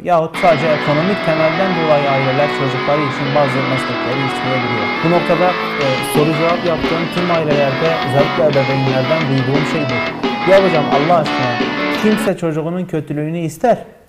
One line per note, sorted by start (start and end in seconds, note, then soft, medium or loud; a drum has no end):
0.34 0.46 E1 medium
0.34 0.67 E2 medium
0.34 0.68 B2 medium
0.34 0.68 E3 medium
0.51 0.64 D2 medium
0.51 0.83 B3 medium
0.51 0.85 B4 medium
0.68 0.93 B1 medium
0.68 0.85 E2 medium
0.68 0.84 B2 medium
0.68 0.83 E3 medium
0.85 1.01 E2 medium
0.85 1.01 B2 medium
0.85 1.02 E3 medium
0.85 1.02 D4 medium
0.85 1.03 D5 medium
1.02 1.14 E1 medium
1.02 1.35 E2 medium
1.02 1.36 B2 loud
1.02 1.36 E3 medium
1.02 1.19 E4 medium
1.02 1.19 E5 medium
1.19 1.32 E1 medium
1.19 1.52 E4 medium
1.19 1.54 E5 medium
1.36 1.49 B1 medium
1.36 1.53 E2 medium
1.36 1.53 B2 medium
1.36 1.52 E3 medium
1.53 1.65 E1 medium
1.53 1.70 E2 medium
1.53 1.71 B2 medium
1.53 1.71 E3 medium
1.53 1.70 F#4 medium
1.53 1.71 F#5 medium
1.69 1.82 E1 medium
1.69 2.03 E2 medium
1.69 2.04 B2 medium
1.69 2.05 E3 loud
1.73 1.88 G#4 medium
1.73 1.88 G#5 medium
1.88 2.00 E1 medium
1.88 2.21 G#4 medium
1.88 2.24 G#5 loud
2.04 2.17 B1 medium
2.04 2.22 E2 medium
2.04 2.22 B2 medium
2.04 2.21 E3 medium
2.21 2.34 E1 medium
2.21 2.38 E2 medium
2.21 2.38 B2 medium
2.21 2.38 E3 medium
2.21 2.87 F#4 medium
2.21 2.87 F#5 medium
2.39 2.64 B1 medium
2.39 2.72 B2 medium
2.39 2.73 F#3 loud
2.39 2.73 B3 loud
2.73 2.86 G#1 medium
2.73 2.90 G#2 medium
2.73 2.90 D#3 medium
2.73 2.90 G#3 medium
2.90 3.03 F#1 medium
2.90 3.07 G#2 medium
2.90 3.07 D#3 medium
2.90 3.09 G#3 medium
3.07 3.20 E1 medium
3.07 3.41 E2 loud
3.07 3.42 B2 medium
3.07 3.42 E3 medium
3.24 3.37 D2 medium
3.24 3.57 B3 medium
3.24 3.59 B4 medium
3.41 3.66 B1 medium
3.41 3.60 E2 medium
3.41 3.60 B2 medium
3.41 3.58 E3 medium
3.59 3.75 E2 medium
3.59 3.75 B2 medium
3.59 3.77 E3 medium
3.59 3.75 D4 medium
3.59 3.77 D5 medium
3.74 3.87 E1 medium
3.74 4.11 E2 medium
3.74 4.11 B2 medium
3.74 4.13 E3 loud
3.74 3.92 E4 medium
3.74 3.92 E5 medium
3.93 4.05 E1 medium
3.93 4.09 E4 medium
3.93 4.11 E5 medium
4.09 4.22 B1 medium
4.09 4.29 E2 medium
4.09 4.29 B2 medium
4.09 4.27 G#4 medium
4.09 4.28 G#5 medium
4.14 4.27 E3 medium
4.27 4.40 E1 medium
4.27 4.45 E2 medium
4.27 4.45 B2 medium
4.27 4.46 E3 medium
4.27 4.44 F#4 medium
4.27 4.44 F#5 medium
4.43 4.56 E1 medium
4.43 4.77 E2 medium
4.43 4.78 B2 loud
4.43 4.78 E3 medium
4.43 4.61 F#4 medium
4.43 4.61 F#5 medium
4.61 4.74 E1 medium
4.61 4.78 G#4 medium
4.61 4.77 G#5 loud
4.77 4.90 B1 medium
4.77 4.96 E2 medium
4.77 4.96 B2 medium
4.77 4.95 E3 medium
4.77 4.95 G#4 medium
4.77 4.96 G#5 medium
4.94 5.07 E1 medium
4.94 5.13 E2 medium
4.94 5.12 B2 medium
4.94 5.12 E3 medium
4.94 5.60 A4 medium
4.94 5.64 A5 medium
5.11 5.37 D2 medium
5.11 5.46 D3 medium
5.11 5.46 A3 loud
5.11 5.47 D4 medium
5.46 5.59 A1 medium
5.46 5.66 A2 medium
5.46 5.65 E3 medium
5.46 5.65 A3 loud
5.63 5.76 A1 medium
5.63 5.82 A2 medium
5.63 5.81 E3 medium
5.63 5.81 A3 medium
5.81 5.93 E1 medium
5.81 5.97 E2 medium
5.81 5.98 B2 loud
5.81 5.98 E3 medium
5.81 6.14 G#4 medium
5.81 kick loud
5.81 crash loud
5.86 6.19 G#5 medium
5.98 6.10 E1 medium
5.98 6.14 E2 medium
5.98 6.14 B2 medium
5.98 kick medium
6.15 6.28 D2 medium
6.15 6.31 E2 medium
6.15 6.31 B2 medium
6.15 6.48 E4 medium
6.15 snare loud
6.15 open hi-hat medium
6.21 6.52 E5 medium
6.32 6.45 A1 medium
6.32 6.48 E2 loud
6.32 6.48 B2 medium
6.32 6.49 E3 medium
6.49 6.61 D2 medium
6.49 6.65 E2 medium
6.49 6.66 B2 medium
6.49 6.75 B3 medium
6.49 kick loud
6.49 open hi-hat medium
6.55 6.79 B4 medium
6.66 6.78 E1 medium
6.66 6.82 E2 medium
6.66 6.82 B2 medium
6.66 kick medium
6.79 7.01 C#4 medium
6.79 7.04 C#5 medium
6.83 6.95 E1 medium
6.83 7.00 E2 medium
6.83 7.00 B2 loud
6.83 7.00 E3 loud
6.83 snare loud
6.83 open hi-hat medium
7.00 7.12 D2 medium
7.00 7.15 E2 medium
7.00 7.16 B2 medium
7.05 7.35 D4 medium
7.05 7.35 D5 medium
7.16 7.29 E1 loud
7.16 7.32 E2 medium
7.16 7.32 B2 medium
7.16 7.34 E3 loud
7.16 kick loud
7.16 open hi-hat medium
7.33 7.46 E1 medium
7.33 7.49 E2 medium
7.33 7.49 B2 medium
7.33 kick medium
7.50 7.63 D2 medium
7.50 7.66 E2 medium
7.50 7.67 B2 medium
7.50 snare loud
7.50 open hi-hat medium
7.56 7.85 E4 medium
7.56 7.86 E5 medium
7.68 7.80 E1 medium
7.68 7.85 E2 medium
7.68 7.85 B2 loud
7.68 7.85 E3 loud
7.85 7.98 F#1 medium
7.85 8.02 F#2 medium
7.85 8.02 C#3 medium
7.85 8.03 F#3 loud
7.85 8.34 F#4 medium
7.85 8.35 F#5 loud
7.85 kick loud
7.85 open hi-hat medium
8.02 8.14 F#1 medium
8.02 8.18 F#2 medium
8.02 8.18 C#3 medium
8.02 kick medium
8.18 8.31 C#2 medium
8.18 8.35 C#3 medium
8.18 8.35 G#3 loud
8.18 8.36 C#4 loud
8.18 snare loud
8.18 open hi-hat medium
8.36 8.48 B2 medium
8.36 8.52 C#3 medium
8.36 8.52 G#3 medium
8.53 8.65 E1 loud
8.53 8.70 E2 medium
8.53 8.70 B2 medium
8.53 8.71 E3 loud
8.53 8.87 G#4 medium
8.53 kick loud
8.53 crash loud
8.58 8.88 G#5 medium
8.70 8.83 E1 medium
8.70 8.86 E2 medium
8.70 8.87 B2 medium
8.70 kick medium
8.87 9.00 D2 medium
8.87 9.02 E2 medium
8.87 9.03 B2 medium
8.87 9.21 E4 medium
8.87 snare loud
8.87 open hi-hat medium
8.91 9.23 E5 loud
9.03 9.17 A1 medium
9.03 9.20 E2 medium
9.03 9.21 B2 loud
9.03 9.21 E3 loud
9.20 9.33 D2 loud
9.20 9.37 E2 medium
9.20 9.37 B2 medium
9.20 9.46 B3 medium
9.20 9.49 B4 medium
9.20 kick loud
9.20 open hi-hat medium
9.38 9.50 E1 medium
9.38 9.53 E2 medium
9.38 9.55 B2 medium
9.38 kick medium
9.49 9.72 C#4 medium
9.49 9.75 C#5 medium
9.54 9.68 E1 loud
9.54 9.71 E2 medium
9.54 9.72 B2 loud
9.54 9.72 E3 loud
9.54 snare loud
9.54 open hi-hat medium
9.73 9.85 D2 medium
9.73 9.88 E2 medium
9.73 9.89 B2 medium
9.73 10.05 E4 medium
9.73 10.06 E5 loud
9.89 10.01 E1 medium
9.89 10.05 E2 medium
9.89 10.06 B2 medium
9.89 10.07 E3 loud
9.89 kick loud
9.89 open hi-hat medium
10.06 10.18 E1 medium
10.06 10.22 E2 medium
10.06 10.22 B2 medium
10.06 kick medium
10.23 10.36 D2 medium
10.23 10.39 E2 medium
10.23 10.40 B2 medium
10.23 10.56 G#4 medium
10.23 10.60 G#5 medium
10.23 snare loud
10.23 open hi-hat medium
10.40 10.53 A1 medium
10.40 10.57 E2 medium
10.40 10.56 B2 loud
10.40 10.58 E3 loud
10.57 10.70 B1 medium
10.57 10.74 B2 medium
10.57 10.74 F#3 medium
10.57 10.75 B3 loud
10.57 11.06 F#4 medium
10.57 11.06 F#5 medium
10.57 kick loud
10.57 open hi-hat medium
10.74 10.87 B1 medium
10.74 10.91 B2 medium
10.74 10.91 F#3 medium
10.74 kick medium
10.92 11.04 C#2 medium
10.92 11.07 C#3 medium
10.92 11.08 G#3 loud
10.92 11.09 C#4 medium
10.92 snare loud
10.92 open hi-hat medium
11.09 11.21 E2 medium
11.09 11.24 C#3 medium
11.09 11.25 G#3 medium
11.26 11.38 D2 medium
11.26 11.42 D3 medium
11.26 11.42 A3 loud
11.26 11.43 D4 medium
11.26 11.58 F#4 medium
11.26 11.61 F#5 medium
11.26 kick loud
11.26 crash medium
11.43 11.55 D2 medium
11.43 11.58 D3 medium
11.43 11.59 A3 medium
11.43 kick medium
11.60 11.72 B1 medium
11.60 11.76 D3 medium
11.60 11.76 A3 medium
11.60 11.92 D4 medium
11.60 11.94 D5 medium
11.60 snare loud
11.60 open hi-hat medium
11.77 11.89 F#2 medium
11.77 11.92 D3 medium
11.77 11.94 A3 loud
11.77 11.94 D4 loud
11.94 12.07 B1 loud
11.94 12.09 D3 medium
11.94 12.10 A3 medium
11.94 12.18 B3 medium
11.94 12.19 B4 medium
11.94 kick loud
11.94 open hi-hat medium
11.99 12.28 D4 medium
12.12 12.24 D2 medium
12.12 12.27 D3 medium
12.12 12.28 A3 medium
12.12 kick medium
12.19 12.28 C#4 medium
12.19 12.28 C#5 medium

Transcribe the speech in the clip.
Yahut sadece ekonomik temelden dolayı aileler çocukları için bazı meslekleri isteyebiliyor. Bu noktada e, soru cevap yaptığım tüm ailelerde özellikle ebeveynlerden duyduğum şey bu. Ya hocam Allah aşkına kimse çocuğunun kötülüğünü ister.